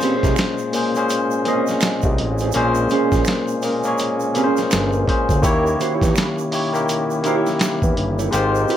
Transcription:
Already playing: tine electric piano A#2 A#3 C#4 G#4 C5 F5 G#5, tonewheel organ G#3 A#3 C#4
0.01 clean electric guitar C4 G4 B4, closed hi-hat, shaker
0.17 clean electric guitar C#4 G#4 C5
0.23 analog synth bass C2, kick, snare, closed hi-hat, shaker
0.36 finger snap, snare, closed hi-hat, shaker
0.58 shaker
0.73 tine electric piano A#2 A#3 C#4 G#4 C5, open hi-hat, shaker
0.95 tine electric piano A#2 A#3 C#4 G#4 C5, closed hi-hat, shaker
1.09 muted clean electric guitar stroke, closed hi-hat, shaker
1.31 shaker
1.45 tine electric piano A#2 A#3 C4 G#4 D#5, clean electric guitar C#4 G#4 C5, closed hi-hat, shaker
1.53 tine electric piano C#4
1.67 snare, closed hi-hat, shaker
1.81 finger snap, snare, closed hi-hat, shaker
2.02 analog synth bass C2, kick, shaker
2.18 analog synth bass A1, closed hi-hat
2.38 clean electric guitar C5, closed hi-hat, shaker
2.43 clean electric guitar C#4 G#4
2.52 tine electric piano A#2 A#3 C#4, closed hi-hat, shaker
2.56 analog synth bass A#1, tine electric piano G#4 C5
2.75 shaker
2.89 clean electric guitar C#4 G#4, closed hi-hat, shaker
2.93 clean electric guitar C5
3.12 analog synth bass A#1, kick, snare, closed hi-hat, shaker
3.25 finger snap, snare, closed hi-hat, shaker
3.48 shaker
3.62 tine electric piano A#2 A#3 C#4 G#4 A#4, open hi-hat, shaker
3.84 tine electric piano A#2 A#3 C#4 G#4 C#5, closed hi-hat, shaker
3.98 muted clean electric guitar stroke, closed hi-hat, shaker
4.20 shaker
4.33 tine electric piano A#2 A#3 C#4 G#4 A#4, clean electric guitar C#4 G#4 C5, closed hi-hat, shaker
4.44 tine electric piano C5
4.57 snare, closed hi-hat, shaker
4.71 analog synth bass G1, finger snap, snare, closed hi-hat, shaker
4.93 shaker
5.06 tine electric piano A#2 A#3 C#4 G#4 C5, kick, closed hi-hat
5.29 analog synth bass D2, kick, closed hi-hat, shaker
5.42 analog synth bass D#2, tine electric piano D#3 A#3 E4 G4 C#5, tonewheel organ D#3 E4 G4, kick, closed hi-hat, shaker
5.67 shaker
5.80 clean electric guitar D#4 F#4 C5, closed hi-hat, shaker
5.95 clean electric guitar E4 G4 C#5
6.01 analog synth bass E2, kick, snare, closed hi-hat, shaker
6.16 finger snap, snare, closed hi-hat, shaker
6.38 shaker
6.51 tine electric piano D#3 A#3 E4 G4 C#5, open hi-hat, shaker
6.72 tine electric piano D#3 A#3 E4 G4 A#4, closed hi-hat, shaker
6.89 muted clean electric guitar stroke, closed hi-hat, shaker
7.10 shaker
7.23 tine electric piano D#3 A#3 E4 G4 A#4, clean electric guitar E4, closed hi-hat, shaker
7.27 clean electric guitar G4 C#5
7.46 snare, closed hi-hat, shaker
7.59 finger snap, snare, closed hi-hat, shaker
7.82 analog synth bass E2, kick, shaker
7.97 analog synth bass G1, closed hi-hat
8.19 clean electric guitar E4 G4 C#5, closed hi-hat, shaker
8.31 analog synth bass G#1, tine electric piano G#3 D#4 F4 G4 A#4 C5, tonewheel organ G#3 C4, closed hi-hat, shaker
8.55 shaker
8.68 clean electric guitar E4 F#4 B4, closed hi-hat, shaker

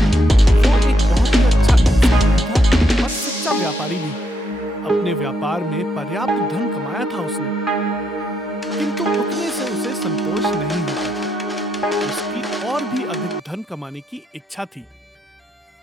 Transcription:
Already playing: wobble bass G#1, synth drone G#3 D#4 G#4
0.04 snare
0.12 wobble bass D#2, snare, closed hi-hat, ride
0.30 detuned saw bass G#1, synth drone C#5, kick, closed hi-hat, ride, tambourine
0.38 snare, tambourine
0.47 kick, snare, closed hi-hat, ride, tambourine
0.64 snare, closed hi-hat, ride, tambourine
0.73 synth stab G#3 D#4 G#4, snare
0.82 closed hi-hat, ride, tambourine
0.99 closed hi-hat, open hi-hat, tambourine
1.16 kick, snare, closed hi-hat, ride
1.25 snare, tambourine
1.34 snare, closed hi-hat, ride, tambourine
1.51 closed hi-hat, ride
1.60 ride
1.68 wobble bass B1, kick, closed hi-hat, ride, tambourine
1.77 tambourine
1.86 kick, closed hi-hat, open hi-hat, tambourine
2.03 snare, closed hi-hat, ride, tambourine
2.11 synth stab G#3 D#4 G#4, snare
2.21 detuned saw bass G#1, closed hi-hat, ride, tambourine
2.38 closed hi-hat, tambourine
2.55 kick, snare, closed hi-hat, ride, tambourine
2.64 tambourine
2.72 wobble bass D#2, snare, closed hi-hat, ride, tambourine
2.81 kick, snare
2.90 snare, closed hi-hat, ride, tambourine
2.99 snare
3.07 synth drone G#3 D#4 A#4, downlifter
3.51 synth stab G#3 D#4 G#4
4.89 synth stab G#3 D#4 G#4
6.28 synth stab G#3 D#4 G#4
7.67 synth stab G#3 D#4 G#4
8.62 synth drone F#4, ride
8.70 snare
8.80 snare, ride
8.97 ride
9.06 synth stab G#3 D#4 G#4
9.14 ride
9.31 open hi-hat
9.49 snare, ride
9.58 snare
9.67 ride
9.84 ride
9.92 ride
10.02 ride
10.18 ride
10.36 ride
10.44 synth stab G#3 D#4 G#4
10.53 ride
10.70 snare, ride
10.88 snare, ride
10.96 snare, ride
11.01 snare, ride
11.05 ride
11.14 snare
11.22 snare, ride
11.40 ride
11.49 snare
11.56 snare, ride
11.74 ride
11.83 synth stab G#3 D#4 G#4
11.91 snare, ride
12.01 snare, ride
12.09 snare, ride
12.17 snare, ride
12.43 snare, ride
12.52 snare, ride
12.61 ride
12.70 ride
12.79 ride
12.96 ride
13.14 ride
13.31 ride

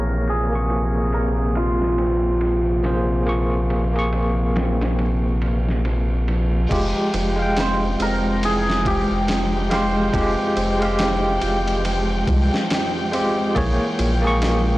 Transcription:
Already playing: sub bass A#1, string section C3, felt piano E3, tine electric piano A#3 G#4 C#5, santur A#4
0.27 felt piano F4, santur G#4, ride
0.50 tine electric piano A#3 G#4
0.55 tine electric piano C#6
0.70 felt piano F3, ride
1.13 felt piano F3, santur A#4, ride
1.55 felt piano F2, santur F4, ride
1.82 snare
1.98 felt piano C4, ride
2.41 felt piano F3, ride
2.83 tine electric piano A#3 G#4 C5, felt piano F4, snare, ride
3.26 felt piano F3, tine electric piano A#3 G#4 C#6, ride
3.70 felt piano F3, ride
3.93 tine electric piano A#3 G#4, ride
3.99 tine electric piano C#6
4.13 felt piano F2, ride
4.56 felt piano C4, snare, ride
4.81 snare, ride
4.99 felt piano F3, ride
5.42 felt piano F4, ride
5.69 snare
5.85 felt piano F3, ride
6.28 felt piano F3, ride
6.69 sub bass F1, felt piano F3, tine electric piano G#3 F4 G4, string section G#3 G5, kick, crash, ride
7.14 sub bass F1, felt piano F3, ride
7.36 tine electric piano G#3 F5
7.42 tine electric piano G5
7.57 felt piano F2, santur C5, snare, ride
8.00 sub bass F1, felt piano C4, santur A#4, ride
8.43 felt piano E3, santur G#4, ride
8.70 snare
8.85 felt piano F4, santur G4, kick, ride
9.11 sub bass F1
9.28 felt piano F3, snare, ride
9.69 felt piano F3, tine electric piano G#3 G4 F5, santur C5, snare, ride
10.13 sub bass F1, felt piano F2, tine electric piano G#3 F4 G4, kick, ride
10.56 sub bass F1, felt piano C4, ride
10.79 tine electric piano G#3 F5, ride
10.85 tine electric piano G4
10.99 felt piano E3, snare, ride
11.41 sub bass F1, felt piano F4, ride
11.68 ride
11.85 felt piano F3, ride
12.27 sub bass C2, felt piano F3, kick, ride
12.54 snare
12.70 felt piano F2, snare, ride
13.12 tine electric piano G#3 F4 G4, felt piano C4, ride
13.55 sub bass A#1, felt piano E3, tine electric piano A#3 G#4 C#5, kick, ride
13.98 sub bass A#1, felt piano F4, ride
14.21 tine electric piano A#3 G#4
14.27 tine electric piano C#6
14.41 felt piano F3, snare, ride

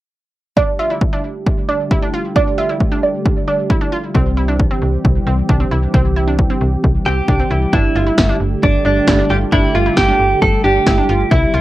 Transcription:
0.57 analog synth pad D3 G3 A3 G4, synth pluck D4 D5, kick
0.79 synth pluck F4 E5
0.90 synth pluck E4
1.01 kick
1.13 synth pluck D4
1.47 kick
1.69 synth pluck D4 D5
1.91 synth pluck E4, kick
2.02 synth pluck D4
2.14 synth pluck F4
2.36 synth pluck D4 D5, kick
2.58 synth pluck F4 E5
2.69 synth pluck E4
2.80 kick
2.92 synth pluck D4
3.03 synth pluck D5
3.26 kick
3.48 synth pluck D4 D5
3.70 synth pluck E4, kick
3.81 synth pluck D4
3.92 synth pluck F4
4.14 fm bass C2, analog synth pad E3 C4 G4, synth pluck C4, kick
4.37 synth pluck E4
4.48 synth pluck D4
4.60 kick
4.71 synth pluck C4
4.82 fm bass C2
5.05 fm bass C2, kick
5.27 fm bass C2, synth pluck C4
5.49 fm bass C2, synth pluck D4, kick
5.60 synth pluck C4
5.71 fm bass C2, synth pluck E4
5.94 fm bass C2, synth pluck C4, kick
6.16 synth pluck E4
6.27 synth pluck D4
6.39 kick
6.50 synth pluck C4
6.61 fm bass C2
6.84 fm bass C2, kick
7.06 fm bass C2, synth pluck C4, clean electric guitar G4
7.28 fm bass C2, synth pluck D4, kick
7.40 synth pluck C4
7.51 fm bass C2, synth pluck E4
7.73 fm bass G1, analog synth pad D3 G3 A3 G4, synth pluck D4, clean electric guitar E4, kick
7.95 fm bass G1, synth pluck F4
8.07 synth pluck E4
8.18 fm bass G1, kick, snare
8.29 synth pluck D4
8.40 fm bass G1
8.63 fm bass G1, clean electric guitar D4, kick
8.85 fm bass G1, synth pluck D4, clean electric guitar D4
9.07 fm bass G1, synth pluck E4, kick, snare
9.19 synth pluck D4
9.30 fm bass G1, synth pluck F4, clean electric guitar G4
9.52 fm bass G1, synth pluck D4, clean electric guitar E4, kick
9.75 fm bass G1, synth pluck F4, clean electric guitar F4
9.86 synth pluck E4
9.97 fm bass G1, clean electric guitar G4, kick, snare
10.08 synth pluck D4
10.19 fm bass G1
10.42 fm bass G1, clean electric guitar A4, kick
10.64 fm bass G1, synth pluck D4, clean electric guitar G4
10.86 fm bass G1, synth pluck E4, kick, snare
10.98 synth pluck D4
11.09 fm bass G1, synth pluck F4
11.31 fm bass C2, analog synth pad C3 E3 E4, clean electric guitar E4, synth pluck E4, kick
11.54 fm bass C2, synth pluck F4

